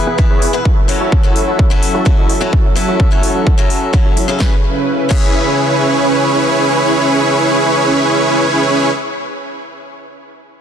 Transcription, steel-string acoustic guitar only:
0.00 0.15 E3 medium
0.00 0.16 B3 medium
0.00 0.16 E4 medium
0.00 0.16 G#4 medium
0.00 0.16 B4 loud
0.18 0.51 E3 medium
0.18 0.51 B3 medium
0.18 0.51 E4 medium
0.18 0.51 G#4 medium
0.18 0.51 B4 medium
0.53 0.64 B3 medium
0.53 0.64 E4 medium
0.53 0.64 G#4 medium
0.53 0.64 B4 loud
0.88 1.21 F#3 medium
0.88 1.21 C#4 medium
0.88 1.21 E4 medium
0.88 1.21 F#4 medium
0.88 1.21 A4 medium
1.23 1.68 F#3 medium
1.23 1.68 C#4 medium
1.23 1.68 E4 medium
1.23 1.68 F#4 medium
1.23 1.68 A4 medium
1.70 2.03 F#3 medium
1.70 2.03 C#4 medium
1.70 2.03 E4 medium
1.70 2.03 F#4 medium
1.70 2.03 A4 medium
2.05 2.38 F#3 medium
2.05 2.38 C#4 medium
2.05 2.38 E4 medium
2.05 2.38 F#4 medium
2.05 2.39 A4 medium
2.41 2.52 F#3 medium
2.41 2.52 C#4 medium
2.41 2.52 E4 medium
2.41 2.52 F#4 medium
2.41 2.53 A4 loud
2.76 3.08 F#3 medium
2.76 3.09 C#4 medium
2.76 3.09 E4 medium
2.76 3.09 F#4 medium
2.76 3.09 A4 loud
3.11 3.55 F#3 medium
3.11 3.55 C#4 medium
3.11 3.56 E4 medium
3.11 3.56 F#4 medium
3.11 3.56 A4 medium
3.58 3.90 F#3 medium
3.58 3.91 C#4 medium
3.58 3.91 E4 medium
3.58 3.91 F#4 medium
3.58 3.91 A4 loud
3.93 4.26 F#3 medium
3.93 4.26 C#4 medium
3.93 4.26 E4 medium
3.93 4.26 F#4 medium
3.93 4.26 A4 medium
4.28 4.39 C#3 medium
4.28 4.37 C#4 medium
4.28 4.39 E4 medium
4.28 4.39 F#4 medium
4.28 4.39 A4 loud
4.39 4.52 C#4 medium
4.39 4.53 E4 medium
4.39 4.54 G#4 medium
4.39 4.54 B4 medium
5.09 8.89 C#4 medium
5.09 8.90 E4 medium
5.09 8.91 G#4 medium
5.09 8.92 B4 medium

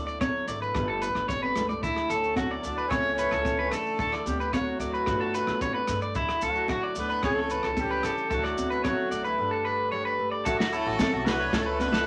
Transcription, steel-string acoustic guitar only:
0.00 0.72 D3 medium
0.00 0.49 A3 medium
0.00 0.72 E4 medium
0.00 0.76 F#4 medium
0.21 0.72 F#3 medium
0.49 0.76 A3 medium
0.75 1.80 G2 medium
0.75 1.29 G3 soft
0.75 1.57 A3 medium
0.75 1.81 D4 medium
0.75 1.03 A4 medium
1.03 2.11 A4 medium
1.30 1.80 G3 medium
1.58 2.65 A3 soft
1.84 2.88 D3 medium
1.84 2.89 E4 medium
2.11 2.92 F#4 medium
2.37 2.88 F#3 medium
2.65 2.93 A3 soft
2.92 3.46 C#3 medium
2.92 3.44 E3 soft
2.92 3.73 A3 medium
2.92 4.00 C#4 soft
2.92 3.18 A4 medium
3.19 4.28 A4 medium
3.45 4.53 E3 medium
3.73 4.82 A3 medium
4.00 5.04 D3 medium
4.00 5.05 E4 medium
4.28 5.08 F#4 medium
4.54 5.04 F#3 medium
4.82 5.09 A3 medium
5.08 6.12 G2 medium
5.08 5.61 G3 medium
5.08 5.90 A3 medium
5.08 5.36 D4 medium
5.37 6.13 D4 medium
5.62 6.12 G3 medium
5.90 6.18 A3 medium
6.17 7.21 D3 medium
6.17 6.68 F#3 medium
6.17 6.43 E4 soft
6.17 7.25 F#4 medium
6.17 muted steel-string acoustic guitar stroke medium
6.45 7.21 E4 soft
6.69 7.20 F#3 medium
6.97 7.24 A3 medium
7.23 7.77 C#3 medium
7.23 7.76 E3 medium
7.23 8.04 A3 medium
7.23 7.50 C#4 medium
7.51 8.31 C#4 medium
7.77 8.83 E3 medium
8.04 9.11 A3 medium
8.31 9.35 D3 medium
8.31 8.56 E4 medium
8.57 9.35 E4 medium
8.83 9.34 F#3 medium
9.12 9.39 A3 medium
9.38 10.43 G2 medium
9.38 9.90 G3 soft
9.38 10.18 A3 medium
9.38 10.44 D4 medium
9.38 9.65 A4 medium
9.66 10.43 A4 medium
9.92 10.42 G3 medium
10.19 10.46 A3 medium
10.47 11.50 D3 medium
10.47 11.53 A3 medium
10.73 11.50 E4 medium
10.99 11.50 F#3 medium
11.28 11.54 F#4 medium
11.53 12.06 C#3 medium
11.53 12.07 A3 medium
11.81 12.07 C#4 medium

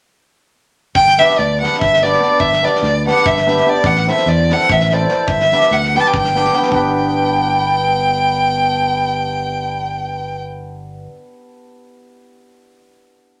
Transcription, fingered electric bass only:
0.95 1.21 G1 medium
1.39 1.65 D2 medium
1.82 2.17 G1 medium
2.40 2.66 G1 medium
2.83 3.09 D2 medium
3.25 3.60 G1 medium
3.84 4.10 A1 medium
4.26 4.52 E2 medium
4.70 5.05 A1 medium
5.28 5.54 G1 medium
5.71 5.97 D2 medium
6.14 6.49 G1 medium
6.72 11.06 G1 medium

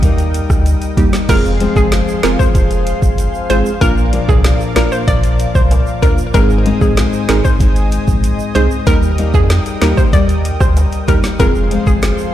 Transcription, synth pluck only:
1.29 1.41 A#4 loud
1.77 1.88 G#4 medium
2.24 2.35 A#4 medium
2.39 2.51 C5 medium
3.50 3.62 C5 medium
3.81 3.93 A#4 loud
4.29 4.41 G#4 medium
4.76 4.88 A#4 medium
4.92 5.04 C5 medium
5.08 5.20 D5 medium
5.55 5.67 C5 medium
6.02 6.14 A#4 medium
6.34 6.46 A#4 loud
6.81 6.93 G#4 medium
7.29 7.41 A#4 medium
7.45 7.56 C5 medium
8.55 8.67 C5 medium
8.87 8.99 A#4 loud
9.34 9.46 G#4 medium
9.82 9.94 A#4 medium
9.97 10.09 C5 medium
10.13 10.25 D5 medium
10.60 10.72 C5 medium
11.08 11.20 A#4 medium
11.40 11.51 A#4 loud
11.87 11.99 G#4 medium

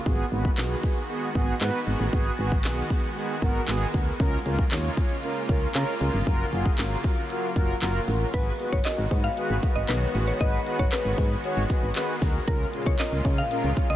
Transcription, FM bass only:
0.06 0.24 G#1 loud
0.32 0.49 G#1 loud
0.58 0.75 B1 medium
1.35 1.53 G#1 loud
1.61 1.70 G#2 loud
1.87 1.96 G#1 medium
2.00 2.09 A1 medium
2.13 2.30 G#1 loud
2.39 2.66 G#1 loud
2.65 2.82 B1 loud
3.42 3.60 G#1 medium
3.68 3.86 G#1 medium
3.94 4.12 D2 medium
4.20 4.37 C#2 loud
4.46 4.63 C#2 loud
4.72 4.89 D#2 loud
5.49 5.67 C#2 medium
5.75 5.84 C#3 loud
6.01 6.10 C#2 medium
6.14 6.23 G1 medium
6.27 6.44 F#1 loud
6.53 6.70 F#1 loud
6.79 6.96 G#1 medium
7.56 7.73 F#1 loud
7.82 7.99 F#1 loud
8.08 8.25 A1 loud
8.34 8.51 G#1 loud
8.73 8.81 G#1 medium
8.98 9.07 G#1 loud
9.11 9.29 G#2 loud
9.50 9.59 G#1 medium
9.76 9.85 G#1 medium
9.89 10.06 B1 loud
10.15 10.32 A1 medium
10.41 10.58 G#1 loud
10.79 10.88 G#1 medium
11.05 11.14 G#1 medium
11.18 11.35 G#2 loud
11.57 11.66 G#1 medium
11.83 11.92 G#1 medium
12.22 12.39 D2 medium
12.48 12.65 C#2 loud
12.86 12.95 C#2 loud
13.12 13.21 C#2 medium
13.25 13.42 C#3 loud
13.64 13.73 C#2 medium
13.90 13.96 C#2 medium

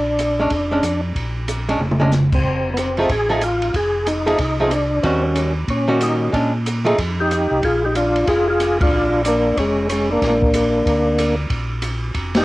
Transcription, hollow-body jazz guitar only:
0.40 0.50 G#3 soft
0.40 0.50 C#4 medium
0.40 0.51 D4 medium
0.71 0.82 G#3 soft
0.71 0.82 C#4 medium
0.71 0.83 D4 soft
1.69 1.79 G#3 medium
1.69 1.80 C#4 medium
1.69 1.80 D4 medium
2.00 2.11 G#3 medium
2.00 2.11 C#4 medium
2.00 2.12 D4 medium
2.98 3.08 F3 soft
2.98 3.09 A3 medium
2.98 3.09 D#4 medium
2.98 3.09 G#4 medium
3.29 3.40 F3 medium
3.29 3.41 A3 medium
3.29 3.41 D#4 medium
3.29 3.41 G#4 medium
4.26 4.37 F3 medium
4.26 4.37 A3 medium
4.26 4.38 D#4 medium
4.26 4.38 G#4 medium
4.60 4.70 F3 soft
4.60 4.70 A3 soft
4.60 4.71 D#4 medium
4.60 4.71 G#4 soft
5.03 5.52 D#3 medium
5.03 5.52 G3 medium
5.03 5.53 C#4 medium
5.03 5.53 F#4 medium
5.88 6.30 D#3 medium
5.88 6.31 G3 medium
5.88 6.31 C#4 medium
5.88 6.31 F#4 medium
6.32 6.51 G#3 soft
6.32 6.52 C#4 soft
6.32 6.52 D4 medium
6.85 6.96 F3 medium
6.85 6.96 A3 medium
6.85 6.97 D#4 medium
6.85 6.97 G#4 medium

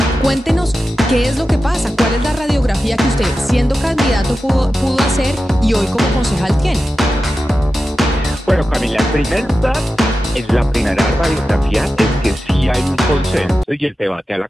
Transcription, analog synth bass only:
0.00 0.20 D2 medium
0.24 0.34 D2 medium
0.49 0.70 A1 loud
0.74 0.95 A1 loud
0.99 1.20 A1 medium
1.24 1.35 A1 medium
1.37 1.47 A1 medium
1.49 1.70 A1 medium
1.74 1.95 A1 medium
1.99 2.10 A1 medium
2.24 2.35 A1 medium
2.49 2.70 C#2 medium
2.74 2.95 C#2 medium
2.99 3.20 C#2 medium
3.24 3.35 C#2 medium
3.37 3.47 C#2 loud
3.49 3.70 C#2 loud
3.74 3.95 C#2 medium
3.99 4.20 C#2 medium
4.25 4.35 C#2 loud
4.49 4.70 F#2 loud
4.74 4.95 F#2 medium
4.99 5.20 F#2 medium
5.24 5.35 F#2 medium
5.37 5.47 F#2 medium
5.49 5.70 F#2 medium
5.74 5.95 F#2 medium
6.00 6.20 C#2 loud
6.24 6.45 C#2 loud
6.49 6.70 D2 medium
6.75 6.95 D2 medium
6.99 7.20 D2 medium
7.24 7.35 D2 medium
7.37 7.47 D2 loud
7.50 7.70 D2 loud
7.75 7.95 D2 medium
7.99 8.20 D2 medium
8.24 8.35 D2 medium
8.49 8.70 A1 medium
8.74 8.95 A1 loud
8.99 9.20 A1 medium
9.24 9.35 A1 medium
9.37 9.47 A1 medium
9.49 9.70 A1 medium
9.74 9.95 A1 medium
9.99 10.10 A1 medium
10.24 10.35 A1 medium
10.49 10.70 C#2 loud
10.74 10.95 C#2 medium
10.99 11.20 C#2 medium
11.24 11.35 C#2 medium
11.37 11.47 C#2 loud
11.49 11.70 C#2 loud
11.74 11.95 C#2 medium
11.99 12.20 C#2 medium
12.24 12.34 C#2 medium
12.49 12.70 F#2 loud
12.74 12.95 F#2 loud
12.99 13.20 F#2 medium
13.24 13.34 F#2 medium
13.37 13.47 F#2 medium
13.49 13.63 F#2 medium

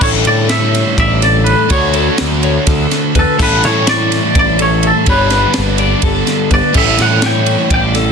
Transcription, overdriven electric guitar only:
0.00 1.69 A2 loud
0.00 1.69 E3 loud
0.00 1.69 G3 loud
0.00 1.70 C#4 loud
0.00 1.70 G4 loud
1.69 3.37 D3 loud
1.69 3.37 A3 medium
1.69 3.40 D4 loud
1.69 3.38 F#4 loud
3.39 5.06 A2 loud
3.39 5.07 E3 loud
3.39 5.07 G3 loud
3.39 5.07 C#4 loud
3.39 5.08 E4 loud
5.07 6.73 G2 medium
5.07 6.73 D3 medium
5.07 6.73 G3 loud
5.07 6.74 B3 loud
5.07 6.75 D4 loud
6.73 8.11 A2 medium
6.73 8.11 E3 loud
6.73 8.11 G3 loud
6.73 8.11 C#4 loud
6.73 8.11 E4 loud

